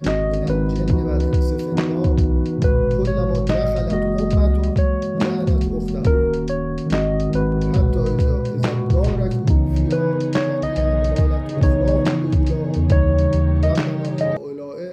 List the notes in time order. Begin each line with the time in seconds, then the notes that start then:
0.01 G#1 D#3 G#3, closed hi-hat
0.05 C4 F#4 D#5, snare, clap
0.33 closed hi-hat
0.44 G#1 D#3 G#3, closed hi-hat
0.49 C4 D#4 B4
0.76 closed hi-hat
0.86 C#2 E3 B3, kick, closed hi-hat
0.90 D#4 F#4
1.20 closed hi-hat
1.33 kick, closed hi-hat
1.59 closed hi-hat
1.72 E3 B3
1.76 D#4 F#4, snare, clap, closed hi-hat
2.04 kick, closed hi-hat
2.18 B1, kick, closed hi-hat
2.46 closed hi-hat
2.57 B2 G#3
2.61 G#1 A#2 F#4 B4, kick, closed hi-hat
2.91 closed hi-hat
3.05 C#5, closed hi-hat
3.35 closed hi-hat
3.47 D#5, snare, clap, closed hi-hat
3.76 closed hi-hat
3.87 E3 G#3, closed hi-hat
3.91 F#1 A#3 F#4 D#5
4.18 closed hi-hat
4.31 C#2, kick, closed hi-hat
4.63 closed hi-hat
4.76 C#5, kick, closed hi-hat
5.02 closed hi-hat
5.14 E3 G#3
5.19 A#3 F#4, snare, clap, closed hi-hat
5.47 kick, closed hi-hat
5.61 E1, closed hi-hat
5.88 closed hi-hat
6.00 D#3 A#3, closed hi-hat
6.05 D#1 C#4 F4 A#4, kick
6.14 F#4
6.33 closed hi-hat
6.48 C#5, closed hi-hat
6.78 closed hi-hat
6.86 D#3 G#3
6.90 G#1 C4 F#4 D#5, snare, clap, closed hi-hat
7.20 closed hi-hat
7.29 G#1 D#3 G#3, closed hi-hat
7.34 C4 F#4 B4
7.62 closed hi-hat
7.73 G#1 B2 G#3, kick, closed hi-hat
7.78 A#2 F#4
8.06 closed hi-hat
8.19 kick, closed hi-hat
8.45 closed hi-hat
8.57 B2 G#3
8.62 A#2 F#4, snare, clap, closed hi-hat
8.90 kick, closed hi-hat
9.04 F#1, snare, closed hi-hat
9.31 closed hi-hat
9.43 C#3 E3 B3 D#4 C#5
9.47 C#2 E3 B3 D#4 G#4, kick, closed hi-hat
9.76 closed hi-hat
9.91 B4, closed hi-hat
10.20 closed hi-hat
10.33 C#5, snare, clap, closed hi-hat
10.62 B1 D#5, closed hi-hat
10.76 B1 D#5, closed hi-hat
11.04 closed hi-hat
11.16 kick, closed hi-hat
11.49 closed hi-hat
11.57 C#3 E3
11.61 B1 B3 D#4 C#5, kick, closed hi-hat
11.87 closed hi-hat
12.05 snare, clap, closed hi-hat
12.32 kick, closed hi-hat
12.46 closed hi-hat
12.74 E2, closed hi-hat
12.87 D#2 C#3 E3 A#3 D#4 G4, kick, closed hi-hat
12.91 G3 D#4 C#5
13.18 closed hi-hat
13.33 D#2, closed hi-hat
13.63 D#5, closed hi-hat
13.75 snare, clap, closed hi-hat
14.05 closed hi-hat
14.18 D#5, closed hi-hat